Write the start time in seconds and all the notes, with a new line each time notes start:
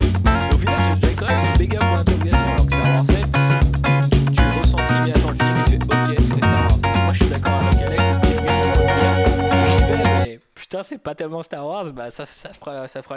0.00 F#2, kick, snare, tambourine
0.15 muted clean electric guitar stroke, closed hi-hat
0.24 F1 C#4 F4 A#4, kick, open hi-hat, high conga
0.41 C#4 F4 A#4, closed hi-hat
0.51 F#1, muted clean electric guitar stroke, kick, closed hi-hat, muted conga
0.67 C#4 F4 A#4
0.77 F#2 C#4 F4 A#4, closed hi-hat, muted conga
0.91 muted clean electric guitar stroke, closed hi-hat
1.03 F#1, muted clean electric guitar stroke, kick, snare, tambourine, high conga
1.18 muted clean electric guitar stroke, closed hi-hat
1.28 F#2 C#4 F4 A#4, open hi-hat
1.43 C#4 F4 A#4, snare, closed hi-hat, low conga
1.54 F#1, muted clean electric guitar stroke, kick, closed hi-hat, muted conga
1.70 muted clean electric guitar stroke, closed hi-hat
1.81 F#2 C#4 F4 A#4, closed hi-hat, muted conga
1.96 muted clean electric guitar stroke, closed hi-hat
2.06 F#2, muted clean electric guitar stroke, kick, snare, tambourine, high conga
2.21 muted clean electric guitar stroke
2.31 C2 C#4 F4 A#4, kick, open hi-hat, high conga
2.47 C#4 F4 A#4, closed hi-hat
2.58 C#2, muted clean electric guitar stroke, kick, closed hi-hat
2.71 C#4 F4 B4, closed hi-hat
2.82 C#3 C#4 F4 B4, closed hi-hat, muted conga
2.96 muted clean electric guitar stroke, closed hi-hat
3.09 C#2, muted clean electric guitar stroke, kick, snare, tambourine, high conga
3.23 muted clean electric guitar stroke
3.34 C#3 C#4 F4 B4, open hi-hat
3.49 C#4 F4 B4, snare, closed hi-hat, low conga
3.61 C#2, kick, closed hi-hat, muted conga
3.74 muted clean electric guitar stroke, closed hi-hat
3.84 C#3 C#4 F4 B4, closed hi-hat, muted conga, low conga
4.00 muted clean electric guitar stroke, closed hi-hat
4.12 C#3, muted clean electric guitar stroke, kick, snare, tambourine, high conga
4.26 muted clean electric guitar stroke, closed hi-hat
4.38 A#1 C#4 F4 B4, kick, open hi-hat, high conga
4.51 C#4 F4 B4, closed hi-hat
4.63 B1, muted clean electric guitar stroke, kick, closed hi-hat
4.77 D#4 F#4 A#4, closed hi-hat
4.88 B2 D#4 F#4 A#4, closed hi-hat, muted conga
5.03 closed hi-hat
5.14 B1, muted clean electric guitar stroke, kick, snare, tambourine, high conga
5.28 muted clean electric guitar stroke
5.40 B2 D#4 F#4 A#4, open hi-hat
5.55 D#4 F#4 A#4, snare, closed hi-hat, low conga
5.66 B1, muted clean electric guitar stroke, kick, closed hi-hat, muted conga
5.81 muted clean electric guitar stroke, closed hi-hat
5.91 B2 D#4 F#4 A#4, closed hi-hat, muted conga
6.05 muted clean electric guitar stroke, closed hi-hat
6.17 B2, muted clean electric guitar stroke, kick, snare, tambourine, high conga
6.31 muted clean electric guitar stroke, high tom
6.42 F1 D#4 F#4 A#4, mid tom, high conga
6.57 D#4 F#4 A#4, floor tom
6.68 F#1, muted clean electric guitar stroke, kick, closed hi-hat
6.84 C#4 F4 A#4
6.94 F#2 C#4 F4 A#4, closed hi-hat, muted conga
7.08 muted clean electric guitar stroke, closed hi-hat
7.21 F#1, muted clean electric guitar stroke, kick, snare, tambourine, high conga
7.34 muted clean electric guitar stroke, closed hi-hat
7.45 F#2 C#4 F4 A#4, open hi-hat
7.60 F#2 C#4 F4 A#4, snare, closed hi-hat, low conga
7.71 F#1 C#4 A#4 F#5, muted clean electric guitar stroke, kick, closed hi-hat, muted conga
7.87 muted clean electric guitar stroke
7.96 F#2 C#4 F4 A#4, closed hi-hat, muted conga
8.13 muted clean electric guitar stroke, closed hi-hat
8.22 E1, muted clean electric guitar stroke, kick, snare, tambourine, high conga
8.37 muted clean electric guitar stroke, closed hi-hat
8.48 F1 C#4 F4 A#4, open hi-hat, high conga
8.63 C#4 F4 A#4, closed hi-hat
8.74 F#1, muted clean electric guitar stroke, kick, closed hi-hat
8.88 C#4 F4 A#4
8.99 F#2 C#4 F4 A#4, closed hi-hat, muted conga
9.13 muted clean electric guitar stroke, closed hi-hat
9.24 F#1, muted clean electric guitar stroke, kick, snare, tambourine, high conga
9.39 muted clean electric guitar stroke, closed hi-hat
9.51 F#2 C#4 F4 A#4, open hi-hat
9.66 F#2 C#4 F4 A#4, snare, closed hi-hat, low conga
9.78 F#1, muted clean electric guitar stroke, kick, closed hi-hat, muted conga
9.93 muted clean electric guitar stroke
10.03 F#2 C#4 F4 A#4, closed hi-hat, muted conga
10.19 muted clean electric guitar stroke, closed hi-hat